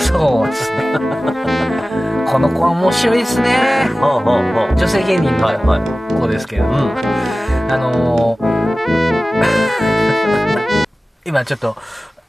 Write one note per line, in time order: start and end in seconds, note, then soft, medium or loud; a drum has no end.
0.00 0.10 E4 medium
0.05 0.31 A1 medium
0.05 0.19 C5 medium
0.05 davul low medium
0.09 0.19 A4 medium
0.18 davul high soft
0.28 0.52 A3 medium
0.28 0.52 C4 medium
0.28 davul high soft
0.41 0.54 E4 medium
0.41 0.52 G#4 medium
0.51 0.99 E4 medium
0.51 0.97 A4 loud
0.77 0.99 A3 soft
0.77 0.98 C4 soft
0.98 1.24 A1 medium
0.98 1.20 A3 medium
0.98 1.09 A3 medium
0.98 1.08 C4 medium
0.98 1.22 E4 medium
1.21 1.32 G#3 medium
1.21 1.31 A3 medium
1.21 1.31 C4 medium
1.21 1.33 E4 medium
1.34 1.44 C4 medium
1.34 1.44 A4 medium
1.44 1.70 E2 medium
1.44 1.54 A3 medium
1.44 1.55 C4 medium
1.44 1.71 C4 loud
1.44 1.70 A4 medium
1.67 1.77 A3 medium
1.67 1.81 A3 medium
1.67 1.77 C4 medium
1.67 1.79 F4 medium
1.79 1.86 G#3 medium
1.79 1.85 E4 medium
1.89 2.17 A1 medium
1.89 1.99 A3 medium
1.89 2.01 C4 medium
1.89 2.58 E4 medium
1.94 2.58 A3 medium
2.13 2.23 A3 medium
2.13 2.24 C4 medium
2.36 2.64 E2 loud
2.36 2.45 A3 medium
2.36 2.47 C4 medium
2.59 2.69 A3 medium
2.59 2.71 C4 medium
2.81 3.10 A1 medium
2.81 2.91 G#3 medium
2.81 2.93 B3 medium
2.81 3.10 G#4 loud
2.87 3.11 B3 loud
3.06 3.16 G#3 medium
3.06 3.22 G#3 medium
3.06 3.17 B3 medium
3.06 3.24 E4 medium
3.21 3.32 B3 medium
3.21 3.32 G#4 medium
3.28 3.55 B1 loud
3.28 3.38 G#3 medium
3.28 3.39 B3 medium
3.33 3.61 B3 loud
3.33 3.59 G#4 medium
3.51 3.60 G#3 medium
3.51 3.63 B3 medium
3.57 3.83 A3 medium
3.57 3.83 F4 medium
3.74 4.02 A1 medium
3.74 3.84 D#3 medium
3.74 3.86 B3 medium
3.81 3.91 B3 medium
3.81 3.91 F#4 medium
3.94 4.07 D#3 medium
3.94 4.14 B3 medium
3.94 4.17 G#4 medium
3.99 4.09 B3 medium
4.14 4.17 B3 medium
4.14 4.24 C4 medium
4.14 4.19 G#4 medium
4.18 4.32 D#3 soft
4.18 4.22 A4 medium
4.18 4.30 A4 medium
4.23 4.49 F#2 medium
4.23 4.33 B3 medium
4.23 4.30 C4 medium
4.29 4.53 B3 loud
4.29 4.53 F#4 medium
4.46 4.55 D#3 soft
4.46 4.56 B3 medium
4.52 4.73 A3 medium
4.52 4.73 F#4 medium
4.69 4.96 A1 medium
4.69 4.79 C3 medium
4.69 4.79 A3 medium
4.69 davul low medium
4.75 5.00 A3 medium
4.75 4.99 E4 medium
4.84 davul high soft
4.93 5.03 C3 medium
4.93 5.03 A3 medium
4.93 davul high medium
4.98 5.13 G#3 medium
4.98 5.13 E4 medium
5.11 5.20 C4 medium
5.11 5.19 A4 medium
5.16 5.43 E2 medium
5.16 5.25 C3 soft
5.16 5.26 A3 medium
5.16 davul high medium
5.21 5.42 C4 loud
5.21 5.40 A4 medium
5.39 5.49 C3 medium
5.39 5.49 A3 soft
5.39 davul high medium
5.43 5.54 A3 medium
5.43 5.53 F4 medium
5.56 5.70 G#3 medium
5.56 5.67 E4 medium
5.63 5.89 A1 medium
5.63 5.73 C3 medium
5.63 5.72 A3 medium
5.63 davul low loud
5.67 6.35 A3 medium
5.67 6.35 E4 medium
5.75 davul high soft
5.85 5.94 C3 medium
5.85 5.95 A3 medium
5.85 davul high medium
6.08 6.35 E2 medium
6.08 6.18 C3 medium
6.08 6.18 A3 medium
6.08 davul high medium
6.32 6.41 C3 medium
6.32 6.41 A3 medium
6.32 davul high medium
6.55 6.80 A1 medium
6.55 6.65 B2 medium
6.55 6.65 G#3 medium
6.55 6.80 E4 medium
6.55 davul low medium
6.59 6.84 A3 medium
6.69 davul high soft
6.79 6.91 B2 medium
6.79 6.88 G#3 medium
6.79 6.95 G#3 medium
6.79 6.95 E4 medium
6.79 davul high medium
6.93 7.02 C4 loud
6.93 7.02 A4 medium
7.01 7.27 B1 medium
7.01 7.13 B2 medium
7.01 7.12 G#3 medium
7.01 7.25 C4 loud
7.01 7.25 G#4 medium
7.01 davul high medium
7.23 7.36 B2 medium
7.23 7.36 G#3 medium
7.23 7.33 B3 medium
7.23 7.38 G#4 medium
7.23 davul high medium
7.32 7.47 G#3 medium
7.37 7.48 E4 medium
7.45 7.73 A1 medium
7.45 7.57 C3 medium
7.45 8.16 A3 medium
7.45 7.58 A3 medium
7.45 8.17 E4 medium
7.45 davul low medium
7.58 davul high soft
7.69 7.81 C3 medium
7.69 7.81 A3 medium
7.69 davul high medium
7.93 8.20 E2 loud
7.93 8.05 C3 medium
7.93 8.03 A3 medium
7.93 davul high medium
8.06 davul high soft
8.18 8.27 C3 medium
8.18 8.27 A3 soft
8.18 davul high medium
8.29 davul high soft
8.40 8.66 A1 medium
8.40 8.50 C3 medium
8.40 8.50 A3 medium
8.40 8.66 E4 loud
8.40 8.68 G#4 medium
8.63 8.74 C3 medium
8.63 8.72 A3 medium
8.63 8.76 F4 medium
8.63 8.74 A4 medium
8.75 8.88 F4 medium
8.75 8.87 A4 loud
8.85 9.12 E2 loud
8.85 8.97 C3 medium
8.85 8.96 A3 medium
8.85 9.11 E4 medium
8.85 9.12 B4 loud
9.09 9.18 C3 medium
9.09 9.19 A3 medium
9.09 9.25 F4 medium
9.09 9.23 A4 loud
9.22 9.35 E4 medium
9.22 9.33 G#4 medium
9.32 9.59 A1 medium
9.32 9.42 C3 medium
9.32 9.42 A3 medium
9.32 9.47 E4 loud
9.32 9.45 A4 loud
9.43 9.70 A4 medium
9.43 9.69 C5 loud
9.56 9.67 C3 medium
9.56 9.65 A3 medium
9.68 9.80 G#4 medium
9.68 9.81 B4 loud
9.78 10.05 A1 loud
9.78 9.90 C3 medium
9.78 9.89 A3 medium
9.78 10.27 E4 loud
9.78 10.27 A4 loud
10.01 10.13 C3 medium
10.01 10.11 A3 medium
10.24 10.50 G#1 medium
10.24 10.36 B2 medium
10.24 10.33 G#3 medium
10.24 10.52 D#4 loud
10.24 10.47 G#4 loud
10.45 10.56 G#3 medium
10.45 10.55 A4 loud
10.50 10.60 B2 medium
10.50 10.61 F4 medium
10.56 10.68 A4 medium
10.62 10.72 F4 medium
10.66 10.79 G#3 medium
10.66 10.85 G#4 loud
10.66 10.85 B4 loud
10.71 10.85 D#2 loud
10.71 10.83 B2 medium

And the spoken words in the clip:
そうですね。この子は面白いですね。はあはあはあ。女性芸人の子ですけれども。うんあのー今ちょっと、